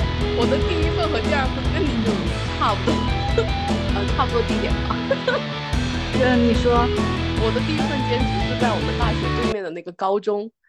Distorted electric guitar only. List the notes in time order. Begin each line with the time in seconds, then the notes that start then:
0.00 E2 B2 E3
0.19 E2 B2 E3
0.38 E2 B2 E3
0.60 E2 B2 E3
0.81 E2 B2 E3
1.03 E2 B2 E3
1.21 E2 B2 E3
1.42 E2 B2 E3
1.64 E2 B2 E3
1.84 E2 B2 E3
2.03 G2 D3 G3
2.25 A2 E3 A3
2.45 E2 B2 E3
2.67 E2 B2 E3
2.86 E2 B2 E3
3.08 E2 B2 E3
3.28 E2 B2 E3
3.48 E2 B2 E3
3.68 E2 B2 E3
3.90 E2 B2 E3
4.09 E2 B2 E3
4.29 E2 B2 E3
4.49 E2 B2 E3
4.69 E2 B2 E3
4.89 E2 B2 E3
5.10 E2 B2 E3
5.31 D3 A3 D4
5.52 D3 A3 D4
5.72 E2 B2 E3
5.93 B2 E3
6.15 E2 B2 E3
6.76 B2 E3
6.96 E2 B2
7.00 E3
7.16 E3
7.20 B2
7.37 A2 E3 A3
7.57 E3 A3
7.78 A2 E3
7.83 A3
8.40 E3 A3
8.60 A2 E3 A3
8.80 A3
8.84 E3
9.00 D3 A3 D4
9.22 A3 D4
9.40 D3 A3 D4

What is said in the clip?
我的第一份和第二份跟你就差不多，嗯， 差不多地点吧。那，你说，我的第一份兼职是在我们大学对面的那个高中